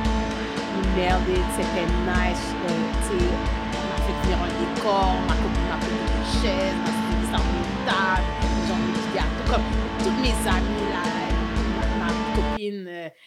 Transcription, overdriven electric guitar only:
\new Staff \with { instrumentName = "Overdriven electric guitar" } { \time 4/4 \key a \major \tempo 4 = 115 <a, e a cis' e' a'>8 <a, e a cis' e' a'>8 <a, e a cis' e' a'>8 <a, e a cis' e' a'>8 <a, e a cis' e' a'>8 <a, e a cis' e' a'>8 <a, e a cis' e' a'>8 <a, e a cis' e' a'>8 | <a, e a cis' e' a'>8 <a, e a cis' e' a'>8 <a, e a cis' e' a'>8 <a, e a cis' e' a'>8 <a, e a cis' e' a'>8 <a, e a cis' e' a'>8 <d a d' a'>8 <d a d' a'>8 | <a, e a cis' e' a'>8 <a, e a cis' e' a'>8 <a, e a cis' e' a'>8 <a, e a cis' e' a'>8 <a, e a cis' e' a'>8 <a, e a cis' e' a'>8 <a, e a cis' e' a'>8 <a, e a cis' e' a'>8 | <a, e a cis' e' a'>8 <a, e a cis' e' a'>8 <a, e a cis' e' a'>8 <a, e a cis' e' a'>8 <c g c' g'>8 <c g c' g'>8 <d a d' a'>8 <d a d' a'>8 |
<a, e a cis' e' a'>8 <a, e a cis' e' a'>8 <a, e a cis' e' a'>8 <a, e a cis' e' a'>8 <a, e a cis' e' a'>8 <a, e a cis' e' a'>8 <a, e a cis' e' a'>8 <a, e a cis' e' a'>8 | <a, e a cis' e' a'>8 <a, e a cis' e' a'>8 <a, e a cis' e' a'>8 <a, e a cis' e' a'>8 <a, e a cis' e' a'>8 <a, e a cis' e' a'>8 <d a d' a'>8 <d a d' a'>8 | }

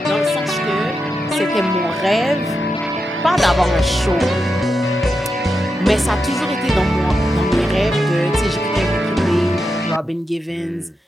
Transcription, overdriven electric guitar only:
\new Staff \with { instrumentName = "Overdriven electric guitar" } { \time 4/4 \key d \major \tempo 4 = 72 <d e a d' e'>8 <e a d' e'>8 <d e a d' e'>16 <a d' e'>8 <a d' e'>8 <a d' e'>16 <e a d' e'>8. <a d' e'>16 <e a d' e'>16 <a d' e'>16 | <b, fis b d' fis'>8 <fis b d' fis'>8 <b, fis b d' fis'>16 <b d' fis'>8 <b d' fis'>8 <b d' fis'>16 <fis b d' fis'>8. <b d' fis'>16 <fis b d' fis'>16 <b d' fis'>16 | <d e a d' e'>8 <e a d' e'>8 <d e a d' e'>16 <a d' e'>8 <a d' e'>8 <a d' e'>16 <e a d' e'>8. <a d' e'>16 <e a d' e'>16 <a d' e'>16 | }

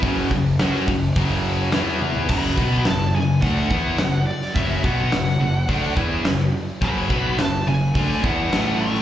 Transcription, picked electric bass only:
\new Staff \with { instrumentName = "Picked electric bass" } { \clef bass \time 4/4 \key e \dorian \tempo 4 = 106 fis,,8 fis,,8 fis,8 fis,,8 fis,,4 e,4 | \key fis \minor fis,,8 b,,8 fis,,8 fis,,8 d,8 e,8 fis,,8 r8 | fis,,8 b,,8 fis,,8 fis,,8 d,8 e,8 fis,,8 r8 | fis,,8 b,,8 fis,,8 fis,,8 d,8 e,8 a,,4 | }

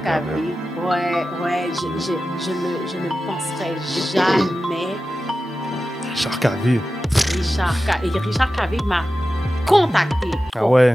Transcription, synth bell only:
\new Staff \with { instrumentName = "Synth bell" } { \time 4/4 \key d \minor \tempo 4 = 137 r2 e'''8 d'''4. | c'''2. bes''8 a''8 | r2 d'''8 c'''4. | bes''2 r2 |
r2 e'''8 d'''4. | c'''2. bes''8 a''8 | }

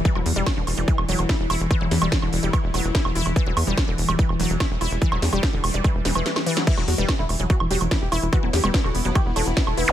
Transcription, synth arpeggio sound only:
\new Staff \with { instrumentName = "Synth arpeggio sound" } { \clef bass \time 4/4 \key e \minor \tempo 4 = 145 e16 fis16 r16 g16 r16 d16 r16 g16 e16 r16 fis16 r16 e'16 r16 e'16 r16 | e16 fis16 r16 g16 r16 d16 r16 g16 e16 r16 fis16 r16 e'16 r16 e'16 r16 | e16 fis16 r16 g16 r16 d16 r16 g16 e16 r16 fis16 r16 e'16 r16 e'16 r16 | e16 fis16 r16 g16 r16 d16 r16 g16 e16 r16 e16 e16 e16 r16 e16 fis16 |
e16 fis16 r16 g16 r16 d16 r16 fis16 e16 r16 fis16 r16 e'16 r16 e'16 r16 | e16 fis16 r16 g16 r16 d16 r16 fis16 e16 r16 fis16 r16 e'16 r16 e'16 r16 | }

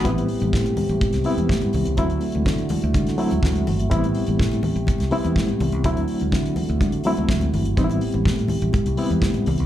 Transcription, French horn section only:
\new Staff \with { instrumentName = "French horn section" } { \time 4/4 \key a \dorian \tempo 4 = 124 << { <c g'>1 | <d e' fis'>1 | g'1 | <d e' fis'>1 |
g'1 | } \\ { a1 | c1~ | c1 | c1~ |
c1 | } >> }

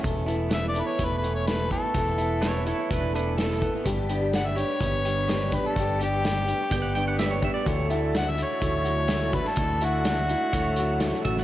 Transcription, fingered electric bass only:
\new Staff \with { instrumentName = "Fingered electric bass" } { \clef bass \time 4/4 \key g \lydian \tempo 4 = 126 e,,2 e,,2 | e,,2 e,,2 | g,,2 g,,2 | g,,2 g,,2 |
d,2 d,2 | d,2 d,4. a,,8 | }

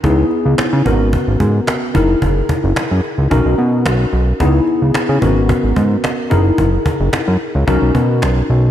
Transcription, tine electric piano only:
\new Staff \with { instrumentName = "Tine electric piano" } { \time 4/4 \key cis \dorian \tempo 4 = 110 <b dis' e' gis'>4. <b cis' fis' ais'>2 <dis' e' gis' ais'>8~ | <dis' e' gis' ais'>2 <cis' dis' fis' ais'>2 | <b dis' e' gis'>4. <b cis' fis' ais'>2 <dis' e' gis' ais'>8~ | <dis' e' gis' ais'>2 <cis' dis' fis' ais'>2 | }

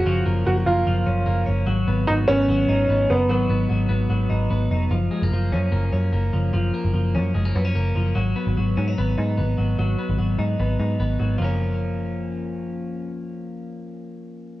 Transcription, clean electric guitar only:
\new Staff \with { instrumentName = "Clean electric guitar" } { \time 4/4 \key fis \major \tempo 4 = 148 <eis ais cis'>8 ais8 eis8 ais8 eis8 cis'8 ais8 cis'8 | fis8 b8 fis8 b8 fis8 dis'8 b8 dis'8 | fis8 b8 fis8 b8 fis8 dis'8 b8 dis'8 | eis8 gis16 ais16 eis8 cis'8 ais8 cis'8 ais8 eis8 |
eis8 ais8 eis8 cis'8 gis16 ais16 b16 cis'16 ais8 eis8 | fis8 b8 fis8 cis'16 dis'16 b8 dis'8 b8 fis8 | fis8 b8 fis8 dis'8 b8 dis'8 b8 fis8 | <eis ais cis'>1~ |
<eis ais cis'>1 | }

